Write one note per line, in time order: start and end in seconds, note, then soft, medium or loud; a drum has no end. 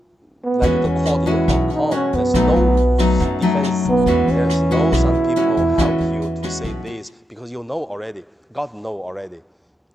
0.44 0.88 B3 medium
0.62 0.82 E2 medium
0.62 1.46 E3 soft
0.62 1.24 G#3 soft
0.62 1.24 C#4 medium
0.62 1.24 F#4 medium
0.62 kick soft
0.62 closed hi-hat soft
0.84 1.44 E2 medium
0.84 1.31 C#4 medium
0.84 closed hi-hat soft
1.05 cross-stick medium
1.05 closed hi-hat soft
1.26 1.87 G#3 medium
1.26 1.88 C#4 medium
1.26 1.71 E4 medium
1.26 1.88 F#4 medium
1.26 closed hi-hat soft
1.48 1.68 B1 medium
1.48 2.32 B2 soft
1.48 kick medium
1.48 cross-stick medium
1.48 closed hi-hat soft
1.70 1.91 D#4 medium
1.70 closed hi-hat soft
1.91 2.31 G#3 medium
1.91 2.31 C#4 medium
1.91 2.17 C#4 medium
1.91 2.31 F#4 soft
1.91 closed hi-hat soft
2.13 2.33 F#2 medium
2.13 3.43 B3 medium
2.13 closed hi-hat soft
2.34 2.54 B1 medium
2.34 3.18 B2 soft
2.34 2.77 F#3 medium
2.34 2.77 A3 medium
2.34 2.78 D#4 medium
2.34 kick medium
2.34 cross-stick medium
2.34 closed hi-hat soft
2.56 3.17 B1 medium
2.56 closed hi-hat soft
2.77 closed hi-hat soft
2.98 3.39 F#3 medium
2.98 3.39 A3 medium
2.98 3.39 D#4 medium
2.98 cross-stick soft
2.98 closed hi-hat soft
3.20 3.40 F#2 medium
3.20 4.04 F#2 soft
3.20 kick medium
3.20 closed hi-hat soft
3.42 4.03 F#3 medium
3.42 4.03 A3 medium
3.42 4.04 D#4 medium
3.42 closed hi-hat soft
3.63 cross-stick soft
3.63 closed hi-hat soft
3.85 4.05 B1 medium
3.85 4.33 B3 medium
3.85 closed hi-hat soft
4.06 4.26 E2 medium
4.06 4.91 E3 medium
4.06 4.49 G#3 soft
4.06 4.50 C#4 soft
4.06 4.50 F#4 medium
4.06 kick soft
4.06 closed hi-hat soft
4.27 4.88 E2 medium
4.27 closed hi-hat soft
4.32 4.76 C#4 medium
4.50 cross-stick medium
4.50 closed hi-hat soft
4.71 5.32 G#3 medium
4.71 5.32 C#4 medium
4.71 7.09 E4 medium
4.71 5.32 F#4 medium
4.71 closed hi-hat soft
4.92 5.12 B1 medium
4.92 5.76 B2 soft
4.92 kick soft
4.92 cross-stick medium
4.92 closed hi-hat soft
5.14 closed hi-hat soft
5.36 5.64 G#3 medium
5.36 5.64 C#4 medium
5.36 5.64 F#4 medium
5.36 closed hi-hat soft
5.57 5.77 E2 medium
5.57 closed hi-hat soft
5.78 5.98 E2 medium
5.78 6.62 E3 soft
5.78 6.40 G#3 medium
5.78 6.40 C#4 soft
5.78 6.40 F#4 medium
5.78 kick medium
5.78 cross-stick medium
5.78 closed hi-hat soft
5.99 6.60 E2 medium
5.99 closed hi-hat soft
6.22 closed hi-hat soft
6.43 6.83 G#3 medium
6.43 6.83 C#4 soft
6.43 6.83 F#4 medium
6.43 cross-stick medium
6.43 closed hi-hat soft
6.64 6.84 B1 medium
6.64 7.48 B2 soft
6.64 kick medium
6.64 closed hi-hat soft
6.86 7.47 G#3 medium
6.86 7.47 C#4 medium
6.86 7.47 F#4 medium
6.86 closed hi-hat soft
7.06 cross-stick medium
7.06 closed hi-hat soft
7.28 7.49 E2 medium
7.28 closed hi-hat soft